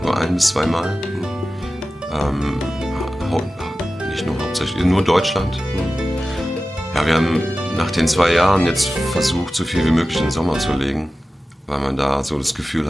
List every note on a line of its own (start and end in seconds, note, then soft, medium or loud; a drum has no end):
0.02 0.59 G2 medium
0.02 0.21 E3 medium
0.02 0.21 A3 medium
0.02 0.21 C4 medium
0.02 0.22 E4 medium
0.02 0.42 E5 medium
0.02 high bongo soft
0.22 muted nylon-string guitar stroke medium
0.22 high bongo medium
0.44 0.63 A4 medium
0.44 high bongo soft
0.62 1.56 G2 medium
0.62 1.01 E3 soft
0.62 1.01 A3 soft
0.62 1.02 C4 medium
0.62 1.02 E4 medium
0.62 0.83 E5 medium
0.62 high bongo medium
0.62 low bongo medium
0.83 1.22 G4 medium
1.02 1.21 G3 medium
1.02 1.22 B3 medium
1.02 1.20 F#4 medium
1.02 high bongo medium
1.21 1.42 B3 medium
1.21 1.61 D4 medium
1.21 1.41 F#4 medium
1.42 1.61 G3 soft
1.42 1.62 B3 medium
1.42 1.60 F#4 medium
1.42 high bongo medium
1.61 2.17 D2 loud
1.61 1.80 B3 medium
1.61 1.80 F#4 medium
1.61 2.01 G4 medium
1.81 muted nylon-string guitar stroke medium
1.81 high bongo medium
2.02 2.40 D5 medium
2.20 3.14 C2 medium
2.20 2.60 G3 soft
2.20 2.60 B3 medium
2.20 2.61 F#4 medium
2.20 high bongo medium
2.20 low bongo medium
2.41 2.61 A4 medium
2.60 2.80 C3 medium
2.60 2.80 E3 medium
2.60 2.80 A3 medium
2.60 2.79 C4 medium
2.60 2.80 E4 medium
2.60 2.79 E4 medium
2.60 high bongo medium
2.80 2.99 E3 medium
2.80 3.00 A3 medium
2.80 3.00 C4 medium
2.80 2.99 E4 medium
2.80 3.20 A4 medium
2.80 high bongo soft
3.00 3.19 E3 medium
3.00 3.20 A3 medium
3.00 3.20 C4 medium
3.00 3.19 E4 medium
3.00 high bongo medium
3.20 3.57 G2 medium
3.20 3.40 E3 medium
3.20 3.40 A3 medium
3.20 3.40 C4 medium
3.20 3.39 E4 medium
3.20 3.59 E5 medium
3.20 high bongo soft
3.39 muted nylon-string guitar stroke medium
3.39 high bongo medium
3.60 3.78 F#2 medium
3.60 3.79 A4 medium
3.60 high bongo soft
3.79 4.73 G2 medium
3.79 4.19 E3 soft
3.79 4.18 A3 medium
3.79 4.19 C4 soft
3.79 4.20 E4 medium
3.79 4.00 E5 medium
3.79 high bongo medium
3.79 low bongo medium
4.00 4.19 G4 medium
4.19 4.38 G3 medium
4.19 4.39 B3 medium
4.19 4.37 F#4 medium
4.19 4.56 B4 medium
4.19 cowbell loud
4.38 4.59 B3 medium
4.38 4.78 D4 medium
4.38 4.58 F#4 medium
4.59 4.78 G3 soft
4.59 4.79 B3 medium
4.59 4.77 F#4 medium
4.59 4.99 A4 medium
4.59 cowbell medium
4.78 5.34 D2 medium
4.78 4.98 B3 medium
4.78 4.98 F#4 medium
4.78 5.17 G4 medium
4.98 5.38 G4 medium
4.98 muted nylon-string guitar stroke medium
4.98 cowbell loud
5.19 5.57 D5 medium
5.37 6.31 C2 loud
5.37 5.77 G3 medium
5.37 5.77 B3 medium
5.37 5.78 F#4 soft
5.37 5.58 A4 medium
5.37 cowbell medium
5.58 5.78 A4 medium
5.58 5.77 B4 loud
5.58 cowbell medium
5.77 5.97 C3 medium
5.77 5.97 E3 medium
5.77 5.97 A3 medium
5.77 5.97 C4 medium
5.77 5.97 E4 medium
5.77 6.18 C5 medium
5.77 cowbell loud
5.98 6.16 E3 medium
5.98 6.17 A3 medium
5.98 6.17 C4 medium
5.98 6.17 E4 medium
5.98 6.37 A4 medium
6.17 6.37 E3 medium
6.17 6.37 A3 medium
6.17 6.37 C4 medium
6.17 6.35 E4 medium
6.17 6.38 D5 loud
6.17 cowbell medium
6.37 6.74 G2 medium
6.37 6.56 E3 medium
6.37 6.56 A3 medium
6.37 6.57 C4 medium
6.37 6.56 E4 medium
6.37 7.33 C5 loud
6.37 6.76 E5 medium
6.37 cowbell medium
6.57 muted nylon-string guitar stroke medium
6.57 cowbell loud
6.77 6.95 F#2 medium
6.77 6.96 A4 medium
6.97 7.90 G2 medium
6.97 7.36 E3 soft
6.97 7.36 A3 medium
6.97 7.37 C4 medium
6.97 7.37 E4 medium
6.97 7.16 E5 medium
6.97 cowbell medium
7.16 7.56 G4 medium
7.16 cowbell medium
7.35 7.56 G3 medium
7.35 7.56 B3 medium
7.35 7.55 F#4 medium
7.35 7.77 D5 loud
7.35 cowbell loud
7.56 7.76 B3 medium
7.56 7.95 D4 loud
7.56 7.76 F#4 medium
7.76 7.96 G3 medium
7.76 7.96 B3 medium
7.76 7.95 F#4 medium
7.76 7.96 B4 medium
7.76 cowbell medium
7.96 8.52 D2 medium
7.96 8.15 B3 medium
7.96 8.15 F#4 medium
7.96 8.35 G4 medium
7.96 8.16 C5 medium
8.15 8.53 D5 loud
8.15 muted nylon-string guitar stroke medium
8.15 cowbell loud
8.36 8.74 D5 medium
8.55 8.93 C2 medium
8.55 8.95 G3 medium
8.55 8.95 B3 soft
8.55 8.96 F#4 medium
8.55 8.74 E5 loud
8.55 cowbell medium
8.74 8.94 A4 medium
8.74 8.94 D5 loud
8.74 cowbell medium
8.95 9.11 C2 loud
8.95 9.09 G3 loud
8.95 9.09 A3 loud
8.95 9.09 C4 medium
8.95 9.08 G4 medium
8.95 9.08 A4 medium
8.95 9.35 C5 loud
8.95 9.09 C5 medium
8.95 cowbell loud
9.15 9.30 C2 loud
9.15 9.28 G3 medium
9.15 9.28 A3 medium
9.15 9.28 C4 loud
9.15 9.28 G4 medium
9.15 9.28 A4 loud
9.15 9.28 C5 loud
9.15 cowbell loud
9.35 9.75 B4 medium
9.75 9.90 C2 medium
9.75 9.88 G3 loud
9.75 9.88 A3 loud
9.75 9.88 C4 loud
9.75 9.88 G4 medium
9.75 9.95 A4 medium
9.75 9.88 A4 medium
9.75 9.88 C5 medium
9.75 cowbell loud
9.97 10.16 G4 medium
10.14 10.30 C2 loud
10.14 10.27 G3 loud
10.14 10.27 A3 medium
10.14 10.27 C4 medium
10.14 10.28 G4 loud
10.14 10.28 A4 medium
10.14 10.36 B4 medium
10.14 10.28 C5 medium
10.14 cowbell loud
10.36 10.55 C5 medium
10.54 10.74 G1 loud
10.54 10.73 G3 loud
10.54 10.70 G3 medium
10.54 10.71 B3 medium
10.54 10.73 D4 medium
10.54 10.73 F#4 loud
10.54 10.71 F#4 medium
10.54 10.74 B4 medium
10.54 low bongo medium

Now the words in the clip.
nur ein bis zweimal. Mhm. Ähm, nicht nur hauptsächlich, nur Deutschland. Mhm. Ja, wir haben nach den zwei Jahren jetzt versucht, so viel wie möglich in den Sommer zu legen, weil man da so das Gefühl